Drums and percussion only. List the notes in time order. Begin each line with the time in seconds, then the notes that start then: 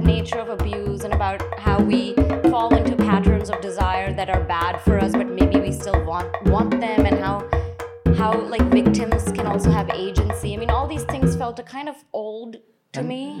0.05 bombo low, cowbell, high conga, low conga, djembe bass
0.19 djembe slap, high conga
0.32 bombo rim, cowbell
0.47 cowbell
0.59 bombo low, djembe slap, djembe tone, low conga
0.73 bombo rim, cowbell
0.86 high conga
1.00 cowbell, djembe slap
1.12 bombo rim, bombo low, low conga, djembe bass
1.27 high conga
1.39 bombo rim, cowbell, djembe slap, djembe tone
1.52 bombo rim
1.66 bombo low, cowbell, high conga, djembe bass, low conga
1.80 djembe slap
1.94 cowbell
2.08 cowbell
2.20 bombo low, djembe tone, djembe bass, low conga
2.33 bombo rim, cowbell
2.47 high conga
2.60 cowbell, djembe slap
2.73 bombo rim, bombo low, cowbell, djembe bass, low conga
2.87 high conga
3.00 bombo rim, cowbell, djembe slap, djembe tone
3.13 bombo rim
3.27 bombo rim, bombo low, cowbell, high conga, djembe bass, low conga
3.40 bombo rim, djembe slap, high conga
3.53 bombo rim, cowbell
3.67 cowbell
3.80 bombo low, djembe slap, djembe tone, low conga
3.94 bombo rim, cowbell, djembe slap
4.07 high conga
4.21 djembe slap
4.33 bombo rim, bombo low, cowbell, high conga, low conga, djembe bass
4.60 cowbell, djembe slap, high conga, djembe tone
4.73 bombo rim, high conga
4.87 bombo low, cowbell, high conga, low conga, djembe bass
5.00 djembe slap, high conga
5.14 bombo rim, cowbell
5.28 cowbell
5.40 bombo low, djembe slap, djembe tone, djembe bass, low conga
5.54 bombo rim, cowbell
5.67 high conga
5.80 cowbell, djembe slap
5.94 bombo rim, bombo low, cowbell, djembe bass, low conga
6.07 high conga
6.20 bombo rim, cowbell, djembe slap, djembe tone
6.34 bombo rim
6.46 bombo low, cowbell, high conga, djembe bass, low conga
6.60 high conga
6.87 cowbell
6.99 bombo low, djembe slap, djembe tone, low conga, djembe bass
7.13 bombo rim, cowbell
7.26 high conga
7.39 cowbell, djembe slap
7.53 bombo rim, bombo low, cowbell, djembe bass
7.66 high conga
7.79 bombo rim, cowbell, djembe slap
8.06 bombo low, cowbell, high conga, low conga, djembe bass
8.19 djembe slap, high conga
8.32 bombo rim, cowbell
8.47 cowbell
8.59 bombo low, djembe slap, djembe tone, low conga
8.72 bombo rim, cowbell
8.85 high conga
8.99 cowbell, djembe slap
9.12 bombo rim, bombo low, cowbell, low conga, djembe bass
9.25 high conga
9.38 bombo rim, cowbell, djembe slap, djembe tone
9.51 bombo rim
9.64 bombo rim, bombo low, cowbell, high conga, low conga, djembe bass
9.79 djembe slap
9.90 bombo rim, cowbell, djembe slap
10.04 cowbell
10.16 bombo low, djembe slap, high conga, djembe tone, low conga, djembe bass
10.30 bombo rim, cowbell
10.43 high conga
10.56 cowbell, low conga, djembe bass
10.69 bombo rim, bombo low, cowbell, low conga, djembe bass
10.82 bombo rim, low conga, djembe bass
10.96 cowbell, djembe slap, high conga
11.09 bombo rim, djembe slap, high conga
11.22 bombo low, cowbell, low conga, djembe bass